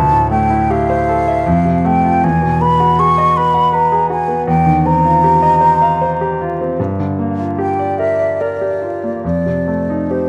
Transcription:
0.00 1.43 D2 medium
0.00 0.30 A5 medium
0.12 0.43 A2 soft
0.31 0.62 A3 soft
0.31 0.72 G5 medium
0.50 0.81 E4 soft
0.70 1.01 G4 soft
0.70 1.88 F5 medium
0.90 1.20 C5 soft
1.09 1.40 A4 soft
1.28 1.47 E5 soft
1.46 2.21 F2 medium
1.65 1.97 C3 soft
1.85 2.16 A3 soft
1.85 2.25 G5 medium
2.03 2.23 F4 soft
2.23 4.44 E2 medium
2.23 2.63 G#5 medium
2.42 2.73 B2 soft
2.61 2.92 B3 soft
2.61 3.01 B5 medium
2.80 3.11 F#4 soft
2.99 3.29 G#4 soft
2.99 3.38 C#6 medium
3.18 3.48 D#5 soft
3.37 3.67 B4 soft
3.37 3.76 B5 medium
3.54 3.85 F#5 soft
3.72 4.03 B4 soft
3.72 4.10 A#5 medium
3.92 4.22 G#4 soft
4.10 4.40 F#4 soft
4.10 4.47 G#5 medium
4.28 4.47 B3 soft
4.47 6.74 E2 medium
4.47 4.88 G5 medium
4.66 4.97 D#3 soft
4.86 5.16 C4 soft
4.86 6.40 A#5 medium
5.05 5.35 F4 soft
5.24 5.54 G4 soft
5.42 5.73 D#5 soft
5.61 5.92 C5 soft
5.81 6.12 F5 soft
6.02 6.32 C5 soft
6.21 6.52 G4 soft
6.41 6.72 F4 soft
6.61 6.80 C4 soft
6.80 9.20 G2 soft
7.00 7.30 D3 soft
7.19 7.50 A#3 soft
7.39 7.70 F4 soft
7.58 7.90 G4 soft
7.58 8.00 G5 medium
7.79 8.11 D5 soft
7.98 8.31 A#4 soft
7.98 8.43 E5 medium
8.19 8.52 D5 soft
8.41 8.73 A#4 soft
8.41 9.24 D5 medium
8.61 8.94 G4 soft
8.82 9.15 F4 soft
9.03 9.24 A#3 soft
9.24 10.29 F2 soft
9.24 10.12 D5 medium
9.46 9.80 C3 soft
9.68 10.02 A3 soft
9.90 10.24 D#4 soft
10.11 10.29 G4 soft
10.11 10.29 C5 medium

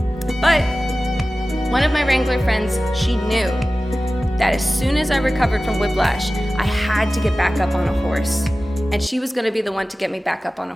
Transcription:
0.00 1.77 G#1 medium
0.00 4.18 D#3 medium
0.00 0.15 F#3 medium
0.00 6.61 F#3 medium
0.00 1.76 G#3 medium
0.00 0.28 B3 medium
0.00 9.03 B3 medium
0.00 6.61 F#4 medium
0.28 0.46 B3 loud
0.28 1.82 F#5 loud
0.28 shaker medium
0.44 shaker soft
0.58 0.87 F#3 medium
0.58 kick loud
0.58 shaker soft
0.89 1.06 B3 medium
0.89 shaker medium
1.04 shaker soft
1.19 1.48 F#3 loud
1.19 finger snap medium
1.19 kick loud
1.19 shaker soft
1.49 1.78 D#4 loud
1.49 shaker medium
1.65 shaker soft
1.80 4.19 B1 medium
1.80 2.09 F#3 medium
1.80 4.20 A#4 medium
1.80 2.43 D#5 loud
1.80 kick medium
1.80 shaker soft
2.10 2.39 F#4 loud
2.10 shaker medium
2.26 shaker soft
2.40 2.69 F#3 medium
2.40 3.03 C#5 medium
2.40 kick medium
2.40 shaker soft
2.71 3.00 A#4 medium
2.71 shaker medium
2.86 shaker soft
3.01 3.19 F#3 medium
3.01 3.92 D#5 medium
3.01 kick loud
3.01 shaker soft
3.31 3.60 B3 medium
3.31 shaker medium
3.47 shaker soft
3.62 3.79 F#3 medium
3.62 finger snap medium
3.62 kick loud
3.62 shaker soft
3.92 4.09 B3 medium
3.92 shaker medium
4.08 shaker soft
4.22 6.62 G#1 medium
4.22 6.62 D#3 medium
4.22 4.51 F#3 medium
4.22 9.07 G#3 medium
4.22 kick medium
4.22 shaker soft
4.53 4.70 B3 medium
4.53 shaker medium
4.68 shaker soft
4.83 5.12 F#3 loud
4.83 kick medium
4.83 shaker soft
5.14 5.42 D#4 loud
5.14 6.68 F#5 loud
5.14 shaker medium
5.29 shaker soft
5.44 5.73 F#3 medium
5.44 kick medium
5.44 shaker soft
5.74 6.03 F#4 loud
5.74 shaker medium
5.89 shaker soft
6.04 6.33 F#3 medium
6.04 finger snap medium
6.04 kick loud
6.04 shaker soft
6.35 6.63 G#4 medium
6.35 shaker medium
6.50 shaker soft
6.64 9.04 C#2 medium
6.64 9.05 C#3 medium
6.64 9.05 E3 medium
6.64 6.82 G#3 medium
6.64 9.05 E4 medium
6.64 7.59 D#5 loud
6.64 kick loud
6.64 shaker soft
6.95 7.24 C#4 medium
6.95 shaker medium
7.10 shaker soft
7.25 7.43 G#3 medium
7.25 kick loud
7.25 shaker soft
7.55 7.73 C#4 loud
7.55 8.47 C#5 medium
7.55 shaker medium
7.71 shaker soft
7.86 8.15 G#3 medium
7.86 kick loud
7.86 shaker soft
8.16 8.45 C#4 medium
8.16 shaker medium
8.31 shaker soft
8.46 8.64 G#3 medium
8.46 finger snap medium
8.46 kick loud
8.46 shaker soft
8.76 8.94 G#4 medium
8.76 shaker medium
8.92 shaker soft

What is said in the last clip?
But one of my Wrangler friends, she knew that as soon as I recovered from whiplash, I had to get back up on a horse. And she was going to be the one to get me back up on a